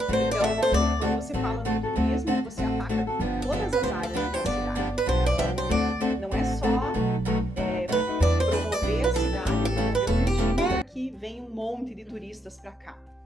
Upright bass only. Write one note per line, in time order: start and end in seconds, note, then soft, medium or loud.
0.08 0.58 A1 medium
0.72 1.21 D2 medium
1.33 1.83 A1 medium
1.96 2.46 D2 medium
2.58 3.08 A1 medium
3.19 3.70 G1 medium
3.83 4.33 D2 medium
4.44 4.95 G1 medium
5.07 5.34 B1 medium
5.39 5.65 C2 medium
5.70 6.20 D2 medium
6.32 6.82 A1 medium
6.95 7.45 B1 medium
7.57 8.07 F#1 medium
8.20 8.70 E2 medium
8.82 9.32 B1 medium
9.45 9.95 A1 medium
10.07 10.57 E1 medium
10.70 10.82 D2 medium